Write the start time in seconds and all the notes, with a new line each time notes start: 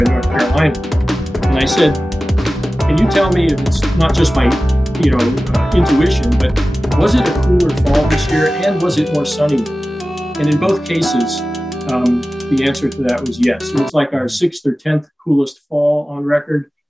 Already playing: E2
0.05 G3 B3 D4 F#4, kick, closed hi-hat
0.23 E2, closed hi-hat
0.30 G3 B3 D4
0.34 G4
0.40 snare, closed hi-hat
0.49 E2
0.57 closed hi-hat
0.75 E2, closed hi-hat
0.84 snare, closed hi-hat
0.92 kick, closed hi-hat, high bongo
1.00 B1
1.09 snare, closed hi-hat
1.18 E2
1.26 closed hi-hat
1.35 E2, closed hi-hat, high bongo
1.42 G3 B3 D4 F#4, kick, closed hi-hat
1.52 snare
1.60 E2, closed hi-hat
1.67 G3 B3 D4, closed hi-hat
1.71 G4
1.78 snare, closed hi-hat
1.86 E2
1.95 closed hi-hat
2.12 E2, closed hi-hat
2.21 snare, closed hi-hat, high bongo
2.29 kick, closed hi-hat
2.38 B1, snare, high bongo
2.46 snare, closed hi-hat
2.55 B1
2.63 snare, closed hi-hat, high bongo
2.72 C2, closed hi-hat
2.79 G3 A3 D4 E4, kick, closed hi-hat
2.98 C2, closed hi-hat
3.04 G3 A3 D4
3.08 G4
3.15 snare, closed hi-hat
3.23 C2
3.32 closed hi-hat
3.49 C2, closed hi-hat
3.58 snare, closed hi-hat
3.66 kick, closed hi-hat, high bongo
3.75 G1
3.83 snare, closed hi-hat
3.92 C2
4.01 closed hi-hat
4.09 C2, closed hi-hat, high bongo
4.16 G3 A3 D4 E4, kick, closed hi-hat
4.27 snare
4.35 C2, closed hi-hat
4.41 G3 A3 D4
4.46 G4
4.52 snare, closed hi-hat
4.61 C2
4.69 closed hi-hat
4.86 C2, closed hi-hat
4.95 snare, closed hi-hat, high bongo
5.03 kick, closed hi-hat
5.12 G1, high bongo
5.20 snare, closed hi-hat
5.29 C2
5.37 snare, closed hi-hat, high bongo
5.46 C2, closed hi-hat
5.54 G3 A3 D4 E4, kick, closed hi-hat
5.71 C2, closed hi-hat
5.79 G3 A3 D4
5.83 G4
5.89 snare, closed hi-hat
5.97 C2
6.06 closed hi-hat
6.23 C2, closed hi-hat
6.32 snare, closed hi-hat
6.40 kick, closed hi-hat, high bongo
6.49 G1
6.57 snare, closed hi-hat
6.66 C2
6.74 closed hi-hat
6.83 C2, closed hi-hat, high bongo
6.91 G3 A3 D4 E4, kick, closed hi-hat
7.01 snare
7.09 C2, kick, closed hi-hat
7.16 G3 A3 D4, closed hi-hat
7.20 G4
7.26 snare, closed hi-hat
7.35 C2, high bongo
7.43 closed hi-hat
7.60 C2, closed hi-hat
7.69 snare, closed hi-hat, high bongo
7.77 kick, closed hi-hat
7.86 G1, snare, closed hi-hat, high bongo
7.95 snare, closed hi-hat
8.03 G1 G3 A3 D4 E4
8.11 G3 A3 D4 G4, clap, closed hi-hat, high bongo
8.21 C2, closed hi-hat
8.27 E2 G3 B3 D4, closed hi-hat, crash
8.31 F#5
8.46 closed hi-hat
8.63 closed hi-hat
8.80 closed hi-hat
8.97 B4, closed hi-hat
9.07 closed hi-hat
9.15 closed hi-hat
9.32 A4, closed hi-hat
9.49 closed hi-hat
9.58 closed hi-hat
9.66 G4, closed hi-hat
9.83 closed hi-hat
10.00 F#4, closed hi-hat
10.17 closed hi-hat
10.35 E4, closed hi-hat
10.44 closed hi-hat
10.52 closed hi-hat
10.69 D4, closed hi-hat
10.86 closed hi-hat
10.95 closed hi-hat
11.02 E2 G3 B3 D4 E4, closed hi-hat
11.06 F#5
11.20 closed hi-hat
11.38 E4, closed hi-hat
11.55 closed hi-hat
11.72 G4, closed hi-hat
11.81 closed hi-hat
11.89 G4, closed hi-hat
12.06 closed hi-hat
12.23 closed hi-hat
12.32 closed hi-hat
12.40 closed hi-hat
12.58 closed hi-hat
12.66 closed hi-hat
12.75 closed hi-hat
12.92 closed hi-hat
13.09 closed hi-hat
13.18 closed hi-hat
13.26 closed hi-hat
13.43 closed hi-hat
13.60 G4, closed hi-hat
13.69 closed hi-hat
13.75 C3 G3 A3 D4, closed hi-hat
13.80 E4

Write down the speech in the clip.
in North Carolina. And I said, Can you tell me if it's not just my you know, uh, intuition, but was it a cooler fall this year and was it more sunny? And in both cases, um, the answer to that was yes. It was like our sixth or 10th coolest fall on record